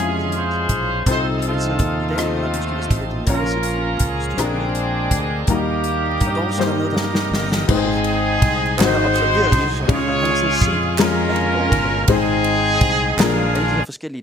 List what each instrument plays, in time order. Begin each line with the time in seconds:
Already playing: fingered electric bass F2, grand piano C#3 G#3 C#4 E4 F4 G#4 C#5 F5, tonewheel organ F3 G#3 C#4 G#4, french horn section F3 G#3 C#4 F4, horn section C#4 F4 G#4
0.03 grand piano F4
0.32 horn section F4 G#4 C5, closed hi-hat
0.69 fingered electric bass B1, kick, closed hi-hat
1.05 fingered electric bass C2, grand piano C3 C4 D#4 F4 A4 C5, tonewheel organ F3 C4 D#4 A4, french horn section A3 C4 D#4, horn section A4, kick, closed hi-hat
1.09 horn section D#4 C5
1.42 closed hi-hat
1.47 horn section D#4 F4 A4
1.79 fingered electric bass D#2, kick, closed hi-hat
2.16 grand piano C4 D#4 F4 A4 D#5, cross-stick, closed hi-hat
2.21 horn section A3 F4
2.54 closed hi-hat
2.91 fingered electric bass A1, kick, closed hi-hat
3.27 fingered electric bass A#1, grand piano A#2 A#3 C#4 F4 A#4 C#5, tonewheel organ F3 A#3 C#4 A#4, french horn section A#3 C#4 F4, kick, closed hi-hat
3.32 horn section C#4 F4 A#4
3.63 closed hi-hat
3.99 fingered electric bass C#2, kick, closed hi-hat
4.06 horn section G#4
4.37 fingered electric bass A#1, grand piano A#2 C4 D4 F4 G#4 A#4, tonewheel organ G#3 C4 D4 A4, french horn section G#3 C4 D4, cross-stick, closed hi-hat
4.42 horn section C4 D4 G#4, tonewheel organ A#4
4.75 closed hi-hat
5.11 fingered electric bass D2, kick, closed hi-hat
5.47 fingered electric bass D#2, french horn section D#3 G3 A#3 D#4, grand piano D#3 G3 A#3 D#4 F#4 A#4, tonewheel organ G3 A#3 D#4 A#4, kick, closed hi-hat
5.51 horn section A#3 D#4 G4
5.56 grand piano G4
5.84 closed hi-hat
6.20 fingered electric bass G2, kick, closed hi-hat
6.58 grand piano G3 A#3 D#4 G4 C5, snare
6.62 horn section D#4 G4 A#4
6.96 snare
7.15 snare
7.31 fingered electric bass G1, snare
7.52 snare
7.68 fingered electric bass G#1, grand piano G#2 G#3 C4 D#4 G#4 B4, tonewheel organ C4 D#4 G#4, horn section C4 D#4, kick, crash
7.73 horn section G#4, grand piano C5
8.04 ride
8.42 fingered electric bass C2, kick, ride
8.77 fingered electric bass G#1, grand piano G#2 C4 D#4 F#4 G#4 A#4, tonewheel organ F#3 G#3 C4 D#4 G#4, horn section F#4, snare, clap, ride
8.81 horn section D#4 C5
8.86 grand piano C5
9.15 ride
9.52 fingered electric bass C2, kick, ride
9.88 fingered electric bass C#2, grand piano C#3 G#3 C#4 D#4 G#4 C#5, tonewheel organ G#3 C#4 F4, horn section F4 G#4, kick, ride
9.93 grand piano F4, horn section C#5
10.25 ride
10.61 fingered electric bass F2, kick, ride
10.98 grand piano G#3 C#4 F4 G#4 A#4, horn section C#4 F4, snare, clap, ride
11.03 horn section A#4
11.36 ride
11.72 fingered electric bass G1, kick, ride
12.08 fingered electric bass G#1, grand piano G#2 G#3 C4 D#4 G#4 C5, tonewheel organ G#3 C4 D#4, kick, ride
12.12 horn section C4 D#4 G#4
12.44 ride
12.81 fingered electric bass C2, kick, ride
13.17 fingered electric bass A#1, grand piano A#2 A#3 D4 F4 G#4 A#4, tonewheel organ D3 F3 G#3 A#3 F4, snare, clap, ride
13.22 horn section D4 F4 G#4
13.55 ride